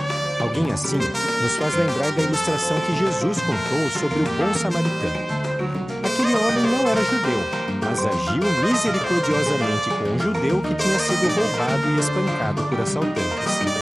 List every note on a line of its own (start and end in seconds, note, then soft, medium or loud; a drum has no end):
0.00 0.49 D2 medium
0.00 0.53 D5 loud
0.10 0.22 F3 medium
0.10 0.22 F4 medium
0.10 high bongo medium
0.10 high conga soft
0.10 long guiro medium
0.10 maracas medium
0.25 0.49 C4 medium
0.25 0.49 C5 medium
0.25 high bongo soft
0.25 high conga soft
0.25 maracas soft
0.40 high bongo medium
0.40 high conga medium
0.40 short guiro medium
0.40 claves medium
0.40 maracas soft
0.54 0.82 G1 medium
0.54 0.66 B3 medium
0.54 0.66 B4 medium
0.54 high bongo medium
0.54 high conga soft
0.54 short guiro medium
0.54 maracas medium
0.65 high bongo medium
0.69 0.81 D4 medium
0.69 0.81 D5 medium
0.69 high conga soft
0.69 long guiro medium
0.69 maracas medium
0.84 0.98 B1 medium
0.84 1.08 G3 medium
0.84 1.09 G4 medium
0.84 low bongo medium
0.84 high conga soft
0.84 claves medium
0.84 maracas soft
0.94 low bongo medium
0.99 1.68 C2 medium
0.99 1.07 C5 medium
0.99 high conga medium
0.99 short guiro medium
0.99 maracas soft
1.04 low bongo medium
1.14 1.38 A#3 medium
1.14 1.38 A#4 medium
1.14 1.56 A#4 loud
1.14 high conga soft
1.14 short guiro medium
1.14 maracas medium
1.24 low bongo medium
1.28 high bongo medium
1.28 high conga soft
1.28 long guiro medium
1.28 claves medium
1.28 maracas medium
1.43 1.68 G4 medium
1.43 1.68 G5 medium
1.43 high bongo soft
1.43 high conga soft
1.58 1.87 F4 medium
1.58 high bongo medium
1.58 high conga medium
1.58 short guiro medium
1.58 maracas soft
1.72 2.14 G2 medium
1.72 1.97 C4 medium
1.72 1.97 C5 medium
1.72 high conga soft
1.72 short guiro medium
1.72 claves medium
1.72 maracas medium
1.88 2.02 G4 medium
1.88 high bongo medium
1.88 high conga soft
1.88 long guiro medium
1.88 maracas medium
2.02 2.15 G4 medium
2.02 2.10 A#4 medium
2.02 2.15 G5 medium
2.02 high bongo soft
2.02 high conga soft
2.02 maracas soft
2.17 2.86 F2 medium
2.17 2.42 C4 medium
2.17 2.25 A#4 medium
2.17 2.42 C5 medium
2.17 high bongo soft
2.17 low bongo medium
2.17 high conga medium
2.17 short guiro medium
2.17 claves medium
2.17 maracas soft
2.33 3.18 A4 medium
2.33 high bongo soft
2.33 high conga medium
2.33 short guiro medium
2.33 maracas medium
2.46 2.59 F3 medium
2.46 2.59 F4 medium
2.46 high bongo medium
2.46 high conga soft
2.46 long guiro medium
2.46 maracas medium
2.62 2.87 C4 medium
2.62 2.87 C5 medium
2.62 high bongo soft
2.62 high conga soft
2.76 high bongo medium
2.76 high conga medium
2.76 short guiro medium
2.76 claves medium
2.76 maracas soft
2.91 3.19 C2 medium
2.91 3.04 A3 medium
2.91 3.04 A4 medium
2.91 high conga soft
2.91 short guiro medium
2.91 maracas medium
3.06 3.19 C4 medium
3.06 3.19 C5 medium
3.06 high bongo medium
3.06 high conga soft
3.06 long guiro medium
3.06 maracas medium
3.21 3.35 C2 medium
3.21 3.46 F3 medium
3.21 3.46 F4 medium
3.21 high bongo soft
3.21 high conga soft
3.21 claves medium
3.21 maracas soft
3.36 4.05 A#1 medium
3.36 3.54 C5 medium
3.36 high bongo soft
3.36 low bongo medium
3.36 high conga medium
3.36 short guiro medium
3.36 maracas soft
3.51 3.75 A3 medium
3.51 3.76 A4 medium
3.51 3.98 A#4 loud
3.51 high bongo soft
3.51 high conga soft
3.51 short guiro medium
3.51 maracas medium
3.66 high bongo medium
3.66 high conga soft
3.66 long guiro medium
3.66 claves medium
3.66 maracas medium
3.80 4.05 F4 medium
3.80 4.06 F5 medium
3.80 high bongo soft
3.80 high conga soft
3.80 maracas soft
3.95 4.28 F4 medium
3.95 high bongo medium
3.95 high conga medium
3.95 short guiro medium
3.95 maracas soft
4.10 4.52 F2 medium
4.10 4.35 A#3 medium
4.10 4.35 A#4 medium
4.10 short guiro medium
4.10 claves medium
4.10 maracas medium
4.25 4.40 G4 medium
4.25 high bongo medium
4.25 high conga soft
4.25 long guiro medium
4.25 maracas medium
4.38 4.53 F4 medium
4.38 4.55 A4 medium
4.38 4.43 A#4 medium
4.38 4.53 F5 medium
4.38 high bongo soft
4.38 high conga soft
4.38 maracas soft
4.54 5.24 A1 medium
4.54 4.80 A#3 medium
4.54 4.80 A#4 medium
4.54 4.62 A#4 medium
4.54 high bongo soft
4.54 low bongo medium
4.54 high conga medium
4.54 short guiro medium
4.54 claves medium
4.54 maracas soft
4.70 5.56 C5 medium
4.70 high bongo soft
4.70 high conga medium
4.70 short guiro medium
4.70 maracas medium
4.84 4.97 G3 medium
4.84 4.97 G4 medium
4.84 high bongo medium
4.84 high conga soft
4.84 long guiro medium
4.84 maracas medium
4.99 5.24 D#4 medium
4.99 5.24 D#5 medium
4.99 high bongo soft
4.99 high conga soft
4.99 maracas soft
5.14 high bongo medium
5.14 high conga medium
5.14 short guiro medium
5.14 claves medium
5.14 maracas soft
5.29 5.57 D2 medium
5.29 5.42 A3 medium
5.29 5.42 A4 medium
5.29 high conga soft
5.29 short guiro medium
5.29 maracas medium
5.44 5.57 C4 medium
5.44 5.57 C5 medium
5.44 high bongo medium
5.44 high conga soft
5.44 long guiro medium
5.44 maracas medium
5.59 5.73 D2 medium
5.59 5.84 F#3 medium
5.59 5.84 F#4 medium
5.59 high bongo soft
5.59 high conga soft
5.59 claves medium
5.59 maracas soft
5.73 6.43 C2 medium
5.73 high bongo soft
5.73 low bongo medium
5.73 high conga medium
5.73 short guiro medium
5.73 maracas soft
5.88 6.02 A#3 medium
5.88 6.02 A#4 medium
5.88 high bongo soft
5.88 high conga soft
5.88 short guiro medium
5.88 maracas medium
6.04 6.27 C5 loud
6.04 cowbell loud
6.04 high conga soft
6.04 long guiro medium
6.04 claves medium
6.04 maracas medium
6.19 6.31 C4 medium
6.19 6.31 C5 medium
6.19 6.31 C6 medium
6.19 high conga soft
6.25 6.34 D#5 loud
6.34 6.46 A#3 medium
6.34 6.46 A#4 medium
6.34 6.58 D#5 loud
6.34 6.46 A#5 medium
6.34 cowbell medium
6.34 high conga medium
6.34 short guiro medium
6.34 maracas medium
6.48 6.90 C2 medium
6.48 6.73 G4 medium
6.48 6.73 G5 medium
6.48 6.73 G6 medium
6.48 cowbell medium
6.48 high conga soft
6.48 low conga medium
6.48 short guiro medium
6.48 claves medium
6.56 6.66 D5 loud
6.63 6.84 C5 loud
6.63 cowbell loud
6.63 high conga soft
6.63 low conga medium
6.63 long guiro medium
6.63 maracas medium
6.78 7.03 C4 medium
6.78 7.03 C5 medium
6.78 7.03 C6 medium
6.78 high conga soft
6.85 6.93 A4 medium
6.93 7.62 C2 medium
6.93 7.26 A#4 medium
6.93 cowbell medium
6.93 high conga medium
6.93 short guiro medium
6.93 claves medium
6.93 maracas medium
7.08 7.20 A#3 medium
7.08 7.20 A#4 medium
7.08 7.21 A#5 medium
7.08 cowbell medium
7.08 short guiro medium
7.08 maracas soft
7.23 7.47 G3 medium
7.23 7.48 G4 medium
7.23 7.68 C5 medium
7.23 7.48 G5 medium
7.23 cowbell loud
7.23 high conga soft
7.23 long guiro medium
7.23 maracas medium
7.38 high conga soft
7.38 maracas medium
7.52 7.77 A#3 medium
7.52 7.77 A#4 medium
7.52 7.77 A#5 medium
7.52 cowbell medium
7.52 high conga medium
7.52 short guiro medium
7.52 claves medium
7.52 maracas medium
7.67 7.95 G2 medium
7.67 cowbell medium
7.67 high conga soft
7.67 short guiro medium
7.67 maracas soft
7.82 7.95 G4 medium
7.82 7.95 G5 medium
7.82 7.95 G6 medium
7.82 cowbell loud
7.82 high conga soft
7.82 long guiro medium
7.82 maracas medium
7.97 8.11 G2 medium
7.97 8.22 C4 medium
7.97 8.22 C5 medium
7.97 8.22 C6 medium
7.97 high conga soft
7.97 claves medium
8.12 8.81 F2 medium
8.12 cowbell medium
8.12 high conga medium
8.12 short guiro medium
8.12 maracas medium
8.26 8.51 F4 medium
8.26 8.51 F5 medium
8.26 8.52 F6 medium
8.26 cowbell medium
8.26 high conga medium
8.26 short guiro medium
8.26 maracas soft
8.41 8.65 C5 loud
8.41 cowbell loud
8.41 high conga soft
8.41 long guiro medium
8.41 claves medium
8.41 maracas medium
8.56 8.69 C4 medium
8.56 8.69 C5 medium
8.56 8.69 C6 medium
8.56 high conga soft
8.56 maracas medium
8.63 8.72 D#5 loud
8.71 8.84 A3 medium
8.71 8.84 A4 medium
8.71 8.91 D#5 loud
8.71 8.85 A5 medium
8.71 cowbell medium
8.71 high conga medium
8.71 short guiro medium
8.71 maracas medium
8.86 9.28 C2 loud
8.86 9.11 F4 medium
8.86 9.11 F5 medium
8.86 9.11 F6 medium
8.86 cowbell medium
8.86 high conga soft
8.86 low conga medium
8.86 short guiro medium
8.86 claves medium
8.86 maracas soft
8.94 9.06 D5 loud
9.01 9.22 C5 loud
9.01 cowbell loud
9.01 high conga soft
9.01 low conga medium
9.01 long guiro medium
9.01 maracas medium
9.15 9.41 C4 medium
9.15 9.41 C5 medium
9.15 9.41 C6 medium
9.15 high conga soft
9.15 maracas medium
9.23 9.27 A#4 medium
9.30 9.99 A#1 medium
9.30 9.60 C5 loud
9.30 cowbell medium
9.30 high conga medium
9.30 short guiro medium
9.30 claves medium
9.30 maracas medium
9.45 9.58 G#3 medium
9.45 9.58 G#4 medium
9.45 9.58 G#5 medium
9.45 cowbell medium
9.45 high conga medium
9.45 short guiro medium
9.45 maracas soft
9.60 9.85 F3 medium
9.60 9.85 F4 medium
9.60 10.03 D5 medium
9.60 9.85 F5 medium
9.60 cowbell loud
9.60 long guiro medium
9.60 maracas medium
9.75 high conga soft
9.75 maracas medium
9.90 10.14 G#3 medium
9.90 10.15 G#4 medium
9.90 10.15 G#5 medium
9.90 cowbell medium
9.90 high conga medium
9.90 short guiro medium
9.90 claves medium
9.90 maracas medium
10.05 10.33 F2 medium
10.05 cowbell medium
10.05 high conga soft
10.05 short guiro medium
10.05 maracas soft
10.19 10.32 F4 medium
10.19 10.32 F5 medium
10.19 10.32 F6 medium
10.19 cowbell loud
10.19 high conga soft
10.19 long guiro medium
10.19 maracas medium
10.34 10.48 F2 medium
10.34 10.59 A#3 medium
10.34 10.59 A#4 medium
10.34 10.59 A#5 medium
10.34 high conga soft
10.34 claves medium
10.34 maracas medium
10.49 11.18 D#2 medium
10.49 cowbell medium
10.49 high conga medium
10.49 short guiro medium
10.49 maracas medium
10.64 10.88 D#4 medium
10.64 10.89 D#5 medium
10.64 10.89 D#6 medium
10.64 cowbell medium
10.64 high conga medium
10.64 short guiro medium
10.64 maracas soft
10.79 11.01 C5 loud
10.79 cowbell loud
10.79 high conga soft
10.79 long guiro medium
10.79 claves medium
10.79 maracas medium
10.93 11.06 A#3 medium
10.93 11.06 A#4 medium
10.93 11.06 A#5 medium
10.93 high conga soft
10.93 maracas medium
11.00 11.09 D#5 loud
11.08 11.21 G3 medium
11.08 11.21 G4 medium
11.08 11.28 D#5 loud
11.08 11.21 G5 medium
11.08 cowbell medium
11.08 high conga medium
11.08 short guiro medium
11.08 maracas medium
11.23 11.65 A#1 loud
11.23 11.48 D#4 medium
11.23 11.48 D#5 medium
11.23 11.48 D#6 medium
11.23 cowbell medium
11.23 high conga soft
11.23 low conga medium
11.23 short guiro medium
11.23 claves medium
11.23 maracas soft
11.29 11.40 D5 loud
11.38 11.60 C5 loud
11.38 cowbell loud
11.38 high conga soft
11.38 low conga medium
11.38 long guiro medium
11.38 maracas medium
11.53 11.78 A#3 medium
11.53 11.78 A#4 medium
11.53 11.78 A#5 medium
11.53 high conga soft
11.53 maracas medium
11.59 11.68 A4 medium
11.68 12.37 D2 medium
11.68 12.01 A#4 medium
11.68 cowbell medium
11.68 high conga medium
11.68 short guiro medium
11.68 claves medium
11.68 maracas medium
11.82 11.95 F3 medium
11.82 11.95 F4 medium
11.82 11.96 F5 medium
11.82 cowbell medium
11.82 short guiro medium
11.82 maracas soft
11.97 12.22 D3 medium
11.97 12.23 D4 medium
11.97 12.43 C5 medium
11.97 12.23 D5 medium
11.97 cowbell loud
11.97 high conga soft
11.97 long guiro medium
11.97 maracas medium
12.12 high conga soft
12.12 maracas medium
12.27 12.52 F3 medium
12.27 12.52 F4 medium
12.27 12.52 F5 medium
12.27 cowbell medium
12.27 high conga loud
12.27 short guiro medium
12.27 claves medium
12.27 maracas medium
12.42 12.70 G1 medium
12.42 cowbell medium
12.42 high conga soft
12.42 short guiro medium
12.42 maracas soft
12.57 12.69 D4 medium
12.57 12.70 D5 medium
12.57 12.70 D6 medium
12.57 cowbell loud
12.57 high conga soft
12.57 long guiro medium
12.57 maracas medium
12.72 12.86 B1 medium
12.72 12.96 G3 medium
12.72 12.96 G4 medium
12.72 12.97 G5 medium
12.72 high conga soft
12.72 claves medium
12.86 13.55 C2 medium
12.86 cowbell medium
12.86 high conga medium
12.86 short guiro medium
12.86 maracas medium
13.01 13.26 D#4 medium
13.01 13.26 D#5 medium
13.01 13.26 D#6 medium
13.01 cowbell medium
13.01 high conga medium
13.01 short guiro medium
13.01 maracas soft
13.16 13.39 C5 medium
13.16 cowbell loud
13.16 high conga soft
13.16 long guiro medium
13.16 claves medium
13.16 maracas medium
13.31 13.43 A#3 medium
13.31 13.43 A#4 medium
13.31 13.43 A#5 medium
13.31 high conga soft
13.31 maracas medium
13.38 13.47 D#5 loud
13.46 13.58 G3 medium
13.46 13.58 G4 medium
13.46 13.65 D#5 medium
13.46 13.58 G5 medium
13.46 cowbell medium
13.46 high conga medium
13.46 short guiro medium
13.46 maracas medium
13.60 13.81 G2 loud
13.60 13.81 D#4 medium
13.60 13.81 D#5 medium
13.60 13.81 D#6 medium
13.60 cowbell medium
13.60 high conga soft
13.60 low conga medium
13.60 short guiro medium
13.60 claves medium
13.60 maracas soft
13.67 13.81 D5 loud
13.75 cowbell loud
13.75 high conga soft
13.75 low conga medium
13.75 maracas medium